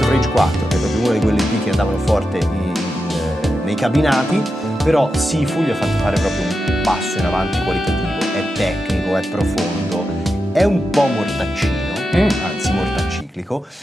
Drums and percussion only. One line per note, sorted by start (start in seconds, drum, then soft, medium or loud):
0.03 closed hi-hat medium
0.03 mid tom loud
0.37 floor tom loud
0.37 open hi-hat medium
0.54 floor tom medium
0.71 kick loud
0.71 closed hi-hat medium
0.71 crash medium
1.05 closed hi-hat medium
1.22 kick medium
1.39 snare loud
1.39 closed hi-hat medium
1.73 kick medium
1.73 closed hi-hat medium
2.08 kick medium
2.08 closed hi-hat medium
2.42 kick medium
2.42 closed hi-hat medium
2.76 snare loud
2.76 closed hi-hat medium
3.10 open hi-hat medium
3.44 kick loud
3.44 closed hi-hat medium
3.78 closed hi-hat medium
3.95 kick medium
4.12 snare loud
4.12 closed hi-hat medium
4.46 closed hi-hat medium
4.80 kick medium
4.80 closed hi-hat medium
5.14 kick medium
5.14 closed hi-hat medium
5.48 closed hi-hat medium
5.48 high tom medium
5.82 mid tom medium
5.82 open hi-hat medium
5.99 floor tom medium
6.16 kick loud
6.16 closed hi-hat medium
6.16 crash medium
6.51 closed hi-hat medium
6.68 kick medium
6.85 snare loud
6.85 closed hi-hat medium
7.19 kick medium
7.19 closed hi-hat medium
7.53 kick medium
7.53 closed hi-hat medium
7.87 kick medium
7.87 closed hi-hat medium
8.21 snare loud
8.21 closed hi-hat medium
8.56 open hi-hat medium
8.90 kick loud
8.90 closed hi-hat medium
9.24 closed hi-hat medium
9.41 kick medium
9.58 snare loud
9.58 closed hi-hat medium
9.92 closed hi-hat medium
10.26 kick medium
10.26 closed hi-hat loud
10.60 kick medium
10.60 closed hi-hat medium
10.94 snare loud
10.94 closed hi-hat medium
11.28 open hi-hat medium
11.62 kick loud
11.62 closed hi-hat medium
11.96 closed hi-hat medium
12.13 kick medium
12.30 snare loud
12.30 closed hi-hat medium
12.64 kick medium
12.64 closed hi-hat medium
12.98 kick medium
12.98 closed hi-hat medium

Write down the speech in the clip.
of Rage 4, che è proprio una di quelle IP che andavano forte in, in, nei cabinati, però Sifu gli ha fatto fare proprio un passo in avanti qualitativo, è tecnico, è profondo, è un po' mortaccino, mm. anzi mortacciclico,